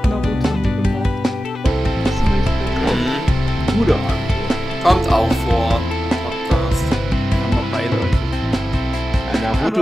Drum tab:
RD |x-x-x-x-x-x-x-x-|x-x-x-x-x-x-x-x-|x-x-x-x-x-x-x-x-|x-x-x-x-x-x-x-x-|
HH |----------------|----------------|----------------|----------------|
SD |----o-------o---|----o-------o---|----o-------o---|----o-------o---|
T2 |----------------|----------------|----------------|----------------|
FT |----------------|----------------|----------------|----------------|
BD |o-o---o-o-o-----|o-o---o-o-------|o-----o-o-o-----|o-o---o-o-------|

RD |x-x-x-x-x-x-----|----------------|
HH |----------------|x-x-x-x-x-x-x-x-|
SD |----o-------o---|----o-------o---|
T2 |--------------o-|----------------|
FT |---------------o|----------------|
BD |o-o---o-o-o-----|o-----o---o---o-|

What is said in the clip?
Naruto nie gemocht. So Hm. richtig. Mhm. Gute Antwort. Kommt auch vor im Podcast. Haben wir beiläufig. Ja, Naruto,